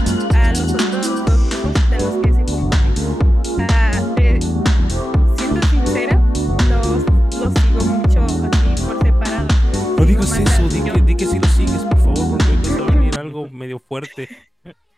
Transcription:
Already playing: G#3 A#3 C#4 F4 F#6
0.06 F#2, open hi-hat, cabasa
0.20 cabasa
0.30 kick, cabasa
0.43 E2, cabasa
0.55 open hi-hat, cabasa
0.67 G3 A3 D4 F#4, cabasa
0.79 snare, cabasa
0.92 cabasa
1.02 A3 C4 E4 G4, open hi-hat, cabasa
1.16 cabasa
1.27 D2, kick, crash
1.50 A3 C4 E4 G4, snare, open hi-hat
1.64 D2
1.75 kick, snare
1.87 A3 B3 D4 F#4
1.99 G2, open hi-hat
2.23 B2 A3 B3 F#4, kick
2.48 D2, open hi-hat
2.60 G1 A3 B3 D4 F#4
2.72 kick, snare
2.96 D2 G#3 A#3 C#4 F4, open hi-hat
3.20 F#2, kick
3.44 G#3 A#3 C#4 F4, open hi-hat
3.57 F#2
3.69 kick, snare
3.81 G#3 A#3 C#4 F4
3.93 F#2, open hi-hat
4.16 G3 A3 D4 F#4, kick
4.30 E2
4.41 open hi-hat
4.54 G3 A3 D4 F#4
4.66 kick, snare
4.79 E2
4.89 E1 A3 C4 E4 G4, open hi-hat
5.14 D2, kick
5.37 A3 C4 E4 G4, snare, open hi-hat
5.51 D2
5.62 kick, snare
5.75 A3 B3 D4 F#4
5.86 G2, open hi-hat
6.11 B2 B3 F#4, kick
6.35 D2, open hi-hat
6.47 G1 A3 B3 D4 F#4
6.59 kick, snare
6.83 D2 G#3 A#3 C#4 F4, open hi-hat
7.07 F#2, kick
7.31 G#3 A#3 C#4 F4, open hi-hat
7.45 F#2
7.56 kick, snare
7.68 G#3 A#3 C#4 F4
7.80 F#2, open hi-hat
8.04 G3 A3 D4, kick
8.17 E2
8.29 open hi-hat
8.41 G3 A3 D4 F#4
8.53 kick, snare
8.65 E2
8.76 E1 A3 C4 E4 G4, open hi-hat
9.01 D2, kick
9.25 A3 C4 E4 G4, snare, open hi-hat
9.38 D2
9.49 kick, snare
9.62 A3 B3 D4 F#4
9.73 G2, open hi-hat
9.98 B2, kick
10.22 D2, open hi-hat
10.34 G1 A3 B3 D4 F#4
10.46 kick, snare
10.69 D2 G#3 A#3 C#4 F4, open hi-hat
10.95 F#2, kick
11.18 G#3 A#3 C#4 F4, open hi-hat
11.32 F#2
11.43 kick, snare
11.55 G#3 A#3 C#4 F4
11.67 F#2, open hi-hat
11.91 G3 A3 F#4, kick
12.04 E2
12.16 open hi-hat
12.28 G3 A3 D4 F#4
12.40 kick, snare
12.52 E2
12.63 E1 A3 C4 E4 G4, open hi-hat
12.88 D2, kick
13.12 A3 C4 E4 G4, snare, open hi-hat

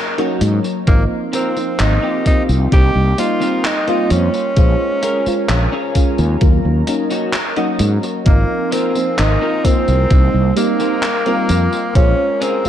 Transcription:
Already playing: A#4 C#5 D#5 A#5
0.18 F#3 A#3 C#4 D#4 F#4 C#5, closed hi-hat
0.41 G#2, closed hi-hat, tambourine
0.64 muted clean electric guitar stroke, tambourine
0.87 G#1 F3 A#3 C4 D#4 F5 C6, kick, closed hi-hat, tambourine
1.33 C4 F4 A#4, closed hi-hat, tambourine
1.56 F3 A#3 C4 D#4, tambourine
1.79 G#1 D#4, muted clean electric guitar stroke, clap, closed hi-hat, tambourine
2.03 C4 F4 G4
2.25 F3 A#3 C4 D#4, kick, closed hi-hat, tambourine
2.49 C2, tambourine
2.72 C2 G3 A#3 C4 D#4 G4 D#5 G5, kick, closed hi-hat, tambourine
2.95 C2
3.18 G3 A#3 C4 D#4 F4, closed hi-hat, tambourine
3.41 C4 D#4 A#4, tambourine
3.65 D#4, clap, closed hi-hat, tambourine
3.87 G3 A#3 C4 D#4 F4 C5, closed hi-hat
4.10 F2 C#4, closed hi-hat, tambourine
4.34 muted clean electric guitar stroke, tambourine
4.56 A#1 G#3 C#4 F4 A#4 C5 F5 G#5 A#5, kick, closed hi-hat, tambourine
5.02 C#4 G#4 A#4, closed hi-hat, tambourine
5.26 G#3 C#4 F4 C5, muted fretless electric bass stroke, tambourine
5.49 A#1, muted clean electric guitar stroke, clap, closed hi-hat, tambourine
5.72 C#4 G#4 C#5
5.95 G#3 C#4 F4, kick, closed hi-hat, tambourine
6.18 D#2, tambourine
6.41 D#2 F#3 A#3 C#4 F4 C#5 D#5, kick, closed hi-hat, tambourine
6.65 D#2
6.87 F#3 A#3 C#4 D#4, closed hi-hat, tambourine
7.10 D#4 F#4 C#5, tambourine
7.33 clap, closed hi-hat, tambourine
7.56 F#3 A#3 C#4 D#4 F#4 D#5, closed hi-hat
7.79 G#2, closed hi-hat, tambourine
8.03 muted clean electric guitar stroke, tambourine
8.25 G#1 F3 A#3 C4 D#4 A#4 F5 G#5 C6, kick, closed hi-hat, tambourine
8.72 C4 F4 A#4, closed hi-hat, tambourine
8.95 F3 A#3 C4 D#4, tambourine
9.18 G#1 D#4, muted clean electric guitar stroke, clap, closed hi-hat, tambourine
9.41 C4 F4 A#4
9.64 F3 A#3 C4 D#4, kick, closed hi-hat, tambourine
9.88 C2, tambourine
10.10 C2 G3 A#3 C4 D#4 A#4 D#5 G5, kick, closed hi-hat, tambourine
10.34 C2
10.56 G3 A#3 C4 D#4, closed hi-hat, tambourine
10.80 C4 D#4 A#4, tambourine
11.03 clap, closed hi-hat, tambourine
11.26 G3 A#3 C4 D#4 F4 A#4, closed hi-hat
11.49 F2, closed hi-hat, tambourine
11.73 muted clean electric guitar stroke, tambourine
11.95 A#1 G#3 C#4 F4 C5 F5 G#5 A#5, kick, closed hi-hat, tambourine
12.41 C4 C#4 G#4 A#4, closed hi-hat, tambourine
12.64 G#3 C#4 C5, muted fretless electric bass stroke, tambourine

